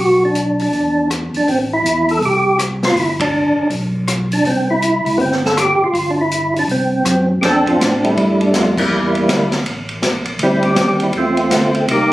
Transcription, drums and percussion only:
0.35 closed hi-hat soft
0.59 open hi-hat soft
0.73 kick soft
0.73 open hi-hat soft
1.10 cross-stick medium
1.10 closed hi-hat medium
1.34 open hi-hat soft
1.48 kick soft
1.48 open hi-hat soft
1.86 closed hi-hat soft
2.09 open hi-hat soft
2.21 kick soft
2.21 open hi-hat soft
2.59 cross-stick medium
2.59 closed hi-hat medium
2.83 snare soft
2.83 open hi-hat soft
2.96 kick soft
2.96 open hi-hat soft
3.20 kick medium
3.20 ride medium
3.70 kick soft
3.70 open hi-hat soft
4.08 cross-stick medium
4.08 closed hi-hat medium
4.32 open hi-hat soft
4.45 kick soft
4.45 open hi-hat soft
4.82 closed hi-hat soft
5.06 open hi-hat soft
5.19 kick soft
5.19 open hi-hat soft
5.32 snare soft
5.45 snare soft
5.57 cross-stick medium
5.57 closed hi-hat medium
5.94 kick soft
5.94 open hi-hat soft
6.31 closed hi-hat medium
6.56 open hi-hat soft
6.68 kick soft
6.68 open hi-hat soft
7.05 cross-stick medium
7.05 closed hi-hat medium
7.42 kick soft
7.42 snare soft
7.42 ride medium
7.66 kick medium
7.66 ride soft
7.80 kick soft
7.80 snare medium
7.80 hi-hat pedal medium
7.80 ride medium
8.04 ride soft
8.17 kick soft
8.17 ride medium
8.41 ride soft
8.54 kick soft
8.54 snare medium
8.54 hi-hat pedal medium
8.54 ride medium
8.78 kick medium
8.78 crash medium
9.15 ride soft
9.28 kick soft
9.28 snare medium
9.28 hi-hat pedal medium
9.28 ride medium
9.52 snare medium
9.52 ride soft
9.65 kick soft
9.65 ride medium
9.89 ride soft
10.02 kick soft
10.02 snare medium
10.02 hi-hat pedal medium
10.02 ride medium
10.25 ride soft
10.39 kick soft
10.39 ride medium
10.63 ride soft
10.76 kick soft
10.76 snare medium
10.76 hi-hat pedal soft
10.76 ride medium
11.00 ride soft
11.13 kick soft
11.13 ride medium
11.37 ride soft
11.51 kick soft
11.51 snare medium
11.51 hi-hat pedal medium
11.51 ride medium
11.75 ride soft
11.88 kick soft
11.88 ride medium

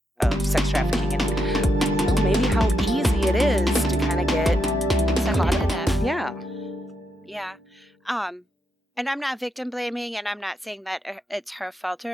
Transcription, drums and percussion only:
0.22 kick loud
0.22 closed hi-hat medium
0.31 snare medium
0.40 closed hi-hat medium
0.44 closed hi-hat medium
0.57 snare medium
0.57 closed hi-hat medium
0.75 snare medium
0.75 closed hi-hat medium
0.93 snare loud
0.93 snare medium
0.93 closed hi-hat medium
1.10 closed hi-hat medium
1.20 snare medium
1.28 closed hi-hat medium
1.37 snare medium
1.55 snare medium
1.63 kick loud
1.63 closed hi-hat medium
1.81 snare medium
1.81 closed hi-hat medium
1.86 closed hi-hat medium
1.99 snare medium
1.99 closed hi-hat medium
2.08 tambourine soft
2.17 snare medium
2.17 closed hi-hat medium
2.34 snare loud
2.34 closed hi-hat medium
2.43 snare medium
2.52 closed hi-hat medium
2.61 kick loud
2.61 snare medium
2.70 closed hi-hat medium
2.78 kick medium
2.78 snare medium
2.87 tambourine soft
3.05 kick loud
3.05 snare medium
3.05 closed hi-hat medium
3.23 snare medium
3.23 closed hi-hat medium
3.27 closed hi-hat medium
3.40 snare soft
3.40 closed hi-hat medium
3.58 closed hi-hat medium
3.67 snare medium
3.75 snare loud
3.75 closed hi-hat medium
3.85 snare medium
3.93 closed hi-hat medium
4.02 snare medium
4.11 closed hi-hat medium
4.28 snare medium
4.46 kick loud
4.46 snare medium
4.46 closed hi-hat medium
4.64 snare medium
4.64 closed hi-hat soft
4.68 closed hi-hat medium
4.81 closed hi-hat medium
4.90 snare medium
4.90 tambourine soft
4.99 closed hi-hat medium
5.08 snare medium
5.16 snare loud
5.16 closed hi-hat medium
5.26 snare medium
5.34 closed hi-hat medium
5.43 kick loud
5.52 snare medium
5.52 closed hi-hat medium
5.61 kick medium
5.70 snare soft
5.70 closed hi-hat soft
5.70 tambourine soft
5.87 snare loud
5.87 floor tom loud
5.87 open hi-hat medium

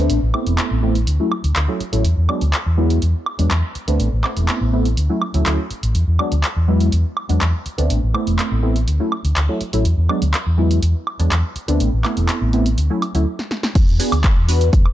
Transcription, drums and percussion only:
0.10 closed hi-hat medium
0.34 high woodblock medium
0.47 closed hi-hat medium
0.58 clap loud
0.58 closed hi-hat medium
0.95 closed hi-hat soft
1.07 closed hi-hat medium
1.32 high woodblock medium
1.44 closed hi-hat medium
1.56 clap loud
1.56 closed hi-hat medium
1.80 closed hi-hat soft
1.93 closed hi-hat medium
2.05 closed hi-hat medium
2.29 high woodblock medium
2.41 closed hi-hat soft
2.53 clap loud
2.53 closed hi-hat medium
2.90 closed hi-hat soft
3.02 closed hi-hat medium
3.26 high woodblock medium
3.39 closed hi-hat medium
3.51 clap loud
3.51 closed hi-hat medium
3.75 closed hi-hat soft
3.88 closed hi-hat medium
4.00 closed hi-hat medium
4.24 clap medium
4.24 high woodblock medium
4.37 closed hi-hat soft
4.48 clap loud
4.48 closed hi-hat medium
4.85 closed hi-hat soft
4.97 closed hi-hat medium
5.22 high woodblock medium
5.34 closed hi-hat soft
5.46 clap loud
5.46 closed hi-hat medium
5.71 closed hi-hat soft
5.83 closed hi-hat medium
5.95 closed hi-hat medium
6.19 high woodblock medium
6.32 closed hi-hat soft
6.44 clap loud
6.44 closed hi-hat medium
6.80 closed hi-hat soft
6.92 closed hi-hat medium
7.17 high woodblock medium
7.29 closed hi-hat soft
7.41 clap loud
7.41 closed hi-hat medium
7.66 closed hi-hat soft
7.78 closed hi-hat medium
7.90 closed hi-hat medium
8.15 high woodblock medium
8.27 closed hi-hat soft
8.39 clap loud
8.39 closed hi-hat medium
8.76 closed hi-hat soft
8.88 closed hi-hat medium
9.12 high woodblock medium
9.25 closed hi-hat medium
9.36 clap loud
9.36 closed hi-hat medium
9.61 closed hi-hat soft
9.73 closed hi-hat medium
9.85 closed hi-hat medium
10.09 high woodblock medium
10.22 closed hi-hat medium
10.34 clap loud
10.34 closed hi-hat medium
10.71 closed hi-hat medium
10.83 closed hi-hat medium
11.07 high woodblock medium
11.20 closed hi-hat medium
11.32 clap loud
11.32 closed hi-hat medium
11.56 closed hi-hat soft
11.68 closed hi-hat medium
11.80 closed hi-hat medium
12.04 clap medium
12.04 closed hi-hat soft
12.04 high woodblock medium
12.17 closed hi-hat medium
12.29 clap loud
12.29 closed hi-hat medium
12.53 closed hi-hat soft
12.66 closed hi-hat medium
12.78 closed hi-hat medium
13.02 closed hi-hat soft
13.02 high woodblock medium
13.15 closed hi-hat medium
13.39 snare soft
13.51 snare medium
13.63 snare medium
13.75 kick loud
13.75 closed hi-hat medium
13.75 crash loud
13.75 cabasa soft
13.88 cabasa soft
14.00 open hi-hat loud
14.00 cabasa medium
14.12 closed hi-hat medium
14.12 cabasa soft
14.12 high woodblock medium
14.24 kick loud
14.24 clap loud
14.24 closed hi-hat medium
14.24 cabasa soft
14.49 open hi-hat medium
14.49 cabasa medium
14.61 closed hi-hat medium
14.61 cabasa soft
14.73 kick loud
14.73 closed hi-hat medium
14.73 cabasa soft
14.86 high woodblock medium

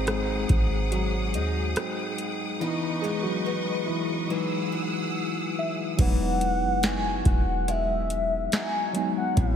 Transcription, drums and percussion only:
0.07 cross-stick loud
0.07 closed hi-hat medium
0.49 kick medium
0.49 closed hi-hat medium
0.92 closed hi-hat medium
1.34 closed hi-hat medium
1.76 cross-stick loud
1.76 closed hi-hat medium
2.18 closed hi-hat medium
5.99 kick loud
5.99 closed hi-hat medium
5.99 crash loud
6.41 closed hi-hat medium
6.83 snare loud
6.83 closed hi-hat medium
7.25 kick loud
7.25 closed hi-hat medium
7.68 closed hi-hat medium
8.10 closed hi-hat medium
8.52 snare loud
8.52 closed hi-hat medium
8.95 closed hi-hat medium
9.37 kick loud
9.37 closed hi-hat medium

